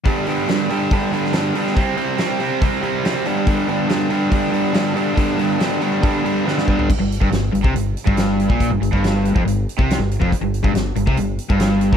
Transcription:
0.04 overdriven electric guitar G2 D3 G3 B3 D4 G4, kick, open hi-hat
0.26 overdriven electric guitar G2 D3 G3 B3 D4 G4, open hi-hat
0.47 overdriven electric guitar G2 D3 G3 B3 D4 G4, snare, open hi-hat
0.69 overdriven electric guitar G2 D3 G3 B3 D4 G4, open hi-hat
0.90 overdriven electric guitar G2 D3 G3 B3 D4 G4, kick, open hi-hat
1.11 overdriven electric guitar G2 D3 G3 B3 D4 G4, open hi-hat
1.25 snare
1.33 overdriven electric guitar G2 D3 G3 B3 D4 G4, snare, open hi-hat
1.55 overdriven electric guitar G2 D3 G3 B3 D4 G4, open hi-hat
1.67 snare
1.76 overdriven electric guitar C3 G3 C4 E4 G4, kick, open hi-hat
1.96 overdriven electric guitar C3 G3 C4 E4 G4, open hi-hat
2.18 overdriven electric guitar C3 G3 C4 E4 G4, snare, open hi-hat
2.39 overdriven electric guitar C3 G3 C4 E4 G4, open hi-hat
2.60 overdriven electric guitar C3 G3 C4 E4 G4, kick, open hi-hat
2.81 overdriven electric guitar C3 G3 C4 E4 G4, open hi-hat
3.04 overdriven electric guitar C3 G3 C4 E4 G4, snare, open hi-hat
3.24 overdriven electric guitar G2 D3 G3 B3 D4, open hi-hat
3.46 overdriven electric guitar G2 D3 G3 B3 D4, kick, open hi-hat
3.67 overdriven electric guitar G2 D3 G3 B3 D4, open hi-hat
3.88 overdriven electric guitar G2 D3 G3 B3 D4, snare, open hi-hat
4.09 overdriven electric guitar G2 D3 G3 B3 D4, open hi-hat
4.30 overdriven electric guitar G2 D3 G3 B3 D4, kick, open hi-hat
4.52 overdriven electric guitar G2 D3 G3 B3 D4, open hi-hat
4.73 overdriven electric guitar G2 D3 G3 B3 D4, snare, open hi-hat
4.94 overdriven electric guitar G2 D3 G3 B3 D4, open hi-hat
5.16 overdriven electric guitar G2 D3 G3 B3 D4, kick, open hi-hat
5.38 overdriven electric guitar G2 D3 G3 B3 D4, open hi-hat
5.60 overdriven electric guitar G2 D3 G3 B3 D4, snare, open hi-hat
5.81 overdriven electric guitar G2 D3 G3 B3 D4, open hi-hat
6.02 overdriven electric guitar G2 D3 G3 B3 D4, kick, open hi-hat
6.23 overdriven electric guitar G2 D3 G3 B3 D4, open hi-hat
6.44 overdriven electric guitar G2 D3 G3 B3 D4, snare
6.58 snare
6.65 overdriven electric guitar G2 D3 G3 B3 D4, kick
6.79 floor tom
6.90 kick, crash
6.99 fingered electric bass G1, overdriven electric guitar G2
7.12 closed hi-hat
7.21 fingered electric bass G1, overdriven electric guitar G2, kick
7.31 fingered electric bass G1, overdriven electric guitar G2, snare, closed hi-hat
7.52 fingered electric bass G1, overdriven electric guitar G2, closed hi-hat
7.63 fingered electric bass C2, overdriven electric guitar C3, kick
7.74 fingered electric bass G1, overdriven electric guitar G2, closed hi-hat
7.97 closed hi-hat
8.06 fingered electric bass G1, overdriven electric guitar G2, kick
8.17 snare, closed hi-hat
8.40 closed hi-hat
8.49 fingered electric bass A#1, overdriven electric guitar A#2, kick
8.60 kick, closed hi-hat
8.71 fingered electric bass G1, overdriven electric guitar G2
8.82 fingered electric bass G1, overdriven electric guitar G2, closed hi-hat
8.92 fingered electric bass G1, overdriven electric guitar G2, kick
9.04 snare, closed hi-hat
9.25 closed hi-hat
9.36 fingered electric bass F1, overdriven electric guitar F2, kick
9.45 fingered electric bass G1, overdriven electric guitar G2, closed hi-hat
9.69 closed hi-hat
9.78 fingered electric bass C2, overdriven electric guitar C3, kick
9.90 snare, closed hi-hat
9.98 fingered electric bass G1, overdriven electric guitar G2
10.11 closed hi-hat
10.20 fingered electric bass F1, overdriven electric guitar F2, kick
10.32 kick, closed hi-hat
10.41 fingered electric bass G1, overdriven electric guitar G2
10.54 closed hi-hat
10.63 fingered electric bass G1, overdriven electric guitar G2, kick
10.73 fingered electric bass G1, overdriven electric guitar G2, snare, closed hi-hat
10.96 fingered electric bass G1, overdriven electric guitar G2, closed hi-hat
11.06 fingered electric bass C2, overdriven electric guitar C3, kick
11.17 fingered electric bass G1, overdriven electric guitar G2, closed hi-hat
11.38 closed hi-hat
11.49 fingered electric bass G1, overdriven electric guitar G2, kick
11.60 snare, closed hi-hat
11.81 closed hi-hat
11.92 fingered electric bass A#1, overdriven electric guitar A#2, kick

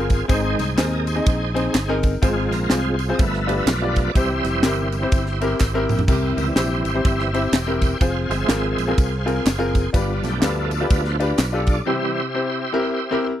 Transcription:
Already playing: fingered electric bass G1, grand piano C4 F4 G#4 A#4, tonewheel organ C4 F4 G#4
0.10 kick, ride, tambourine
0.28 fingered electric bass G#1, grand piano G#2 C4 D#4 G#4 C5, tonewheel organ D#3 G#3 C4 D#4 G#4 C5, kick, ride, tambourine
0.59 fingered electric bass C2, snare, ride, tambourine
0.77 fingered electric bass D#2, grand piano C4 D#4 G#4 C5, tonewheel organ A#4, snare, clap, ride, tambourine
1.07 tonewheel organ D#4 G#4 C5, ride, tambourine
1.15 grand piano C4 D#4 G#4 D#5
1.26 fingered electric bass A#1, kick, ride, tambourine
1.54 grand piano C4 D#4 G#4 C5, ride, tambourine
1.74 fingered electric bass G1, snare, clap, ride, tambourine
1.88 grand piano C4 D#4 G#4 A#4
2.03 kick, ride, tambourine
2.22 fingered electric bass G#1, grand piano G#2 C4 F4 G#4 C5, tonewheel organ F3 G#3 C4 F4 G#4, kick, ride, tambourine
2.51 fingered electric bass A#1, tonewheel organ A#4, snare, ride, tambourine
2.70 fingered electric bass C2, grand piano C4 F4 G#4 C5, tonewheel organ F4 G#4 C5, snare, clap, ride, tambourine
2.99 ride, tambourine
3.09 grand piano C4 F4 G#4 C5
3.14 tonewheel organ D#5
3.18 fingered electric bass G1, grand piano G2, tonewheel organ F3 A3 B3 B4 E5, kick, ride, tambourine
3.33 snare
3.47 grand piano D4 F4 G4 B4, ride, tambourine
3.66 fingered electric bass B1, tonewheel organ F4 B4 D5, snare, clap, ride, tambourine
3.82 grand piano D4 F4 G4 D5
3.96 kick, ride, tambourine
4.14 fingered electric bass C2, grand piano C3 C4 E4 G4 C5, tonewheel organ E3 G3 C4 G4 C5 E5, kick, ride, tambourine
4.44 fingered electric bass F1, tonewheel organ E4 G4 C5, snare, ride, tambourine
4.63 fingered electric bass G1, grand piano C4 E4 G4 A#4, snare, clap, ride, tambourine
4.92 tonewheel organ E3 G3 C4, ride, tambourine
5.02 grand piano C4 E4 G4 C5
5.12 fingered electric bass G1, tonewheel organ E4 G4 C5, kick, ride, tambourine
5.26 snare
5.41 grand piano C4 E4 G4 A#4, ride, tambourine
5.60 fingered electric bass G#1, kick, snare, clap, tambourine
5.74 grand piano C4 E4 G4 A#4
5.89 fingered electric bass A#1, mid tom, tambourine
5.99 floor tom
6.07 fingered electric bass C2, grand piano C3 C4 E4 G4 A#4, tonewheel organ C4 E4 G4, kick, tambourine, crash
6.37 fingered electric bass C#2, tonewheel organ E3 G3 C4 A#4, ride, tambourine
6.56 fingered electric bass A#1, grand piano C4 E4 G4 C5, tonewheel organ E4 G4 C5, snare, clap, ride, tambourine
6.85 fingered electric bass G#1, ride, tambourine
6.94 grand piano C4 E4 G4 C5
7.04 fingered electric bass G1, tonewheel organ E3 G3 C4 G4 C5 E5, kick, ride, tambourine
7.19 snare
7.34 grand piano C4 E4 G4 C5, ride, tambourine
7.52 fingered electric bass E1, tonewheel organ C5 E5 G5, snare, clap, ride, tambourine
7.67 grand piano C4 E4 G4 A#4
7.82 kick, ride, tambourine
8.00 fingered electric bass F1, grand piano C4 F4 G#4 C5, tonewheel organ G#4 C5 F5, kick, ride, tambourine
8.29 fingered electric bass G1, tonewheel organ F3 G#3 C4 G#4 C5 E5, snare, ride, tambourine
8.48 fingered electric bass G#1, grand piano C4 F4 G#4 A#4, snare, clap, ride, tambourine
8.78 fingered electric bass A#1, ride, tambourine
8.87 grand piano C4 F4 G#4 A#4
8.98 fingered electric bass C2, tonewheel organ G#4 C5 F5, kick, ride, tambourine
9.26 grand piano C4 F4 G#4 A#4, ride, tambourine
9.46 fingered electric bass F#1, snare, clap, ride, tambourine
9.58 grand piano C4 F4 G#4 A#4
9.75 kick, ride, tambourine
9.93 fingered electric bass G1, grand piano G2 D4 F4 G4 B4, tonewheel organ B3 D4 F4, kick, ride, tambourine
10.23 fingered electric bass B1, tonewheel organ F3 A3 B3 G4, snare, ride, tambourine
10.41 fingered electric bass D2, grand piano D4 F4 G4 B4, tonewheel organ D4 F4 A4, snare, clap, ride, tambourine
10.71 ride, tambourine
10.80 grand piano D4 F4 G4 B4
10.90 fingered electric bass D2, tonewheel organ F3 A3 B3 D4 F4 B4, kick, ride, tambourine
11.05 snare
11.10 tonewheel organ C5
11.19 tonewheel organ D4 F4 B4, grand piano D4 F4 G4 B4, ride, tambourine
11.38 fingered electric bass B1, snare, clap, ride, tambourine
11.52 grand piano D4 F4 G4 A4
11.67 tonewheel organ D5, kick, ride, tambourine
11.86 grand piano C3 C4 E4 G4 C5, tonewheel organ E3 G3 C4 G4 C5 E5
12.34 grand piano C4 E4 G4 C5
12.72 grand piano C4 E4 G4 A#4
13.11 grand piano C4 E4 G4 A#4

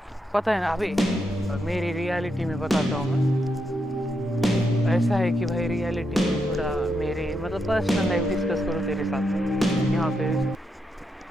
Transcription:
0.12 ambient pad G2 G3 D4 A#4 D5
0.98 snare
1.85 ambient pad C3 C4 D#4 G4 G5
2.71 snare
3.57 ambient pad A#2 A#3 D4 D5
4.43 snare
5.30 ambient pad D2 D3 F4 A4 C5
6.16 snare
7.03 ambient pad G2 G3 D4 A#4 D5
7.89 snare
8.75 ambient pad C3 G3 D#4 C5 G5
9.61 snare
10.48 ambient pad A#2 A#3 D4 G4 D5

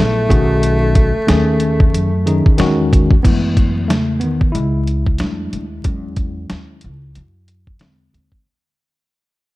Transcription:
Already playing: tine electric piano F#3 B3 E4 G#4, tenor saxophone A3
0.00 upright bass A#1
0.29 upright bass B1, tine electric piano D#3 C#4 F#4 G#4, kick, closed hi-hat
0.63 closed hi-hat
0.95 kick, closed hi-hat
1.16 muted upright bass stroke
1.27 upright bass D#2, tine electric piano D#3 A3 C#4 G#4, snare, closed hi-hat
1.60 closed hi-hat
1.80 kick
1.94 upright bass F#2, closed hi-hat
2.26 tine electric piano D#3 C#4 D#4 G#4, closed hi-hat
2.46 muted upright bass stroke, kick
2.58 upright bass E2, tine electric piano D#3 G#3 C#4 F#4, snare, closed hi-hat
2.93 kick, closed hi-hat
3.11 kick
3.23 upright bass F#2, tine electric piano E3 G#3 A3 B3 E4, kick, closed hi-hat, crash
3.57 kick, closed hi-hat
3.88 upright bass E2, tine electric piano C#3 A3, snare, closed hi-hat
4.20 tine electric piano D#3 B3, closed hi-hat
4.41 kick
4.52 upright bass C#2, tine electric piano G#3 E4, closed hi-hat
4.87 closed hi-hat
5.06 kick
5.18 upright bass F2, tine electric piano G3 A3 D4, snare, closed hi-hat
5.53 upright bass D#2, closed hi-hat
5.84 upright bass E2, tine electric piano F#3 G#3 C#4, kick, closed hi-hat
6.16 kick, closed hi-hat
6.50 upright bass D#2, snare, closed hi-hat
6.81 upright bass C#2, closed hi-hat
7.15 upright bass F#2, closed hi-hat
7.48 closed hi-hat
7.67 kick
7.79 upright bass E2, tine electric piano D3 G#3 C4, snare, closed hi-hat
8.14 upright bass D#2, closed hi-hat
8.32 kick

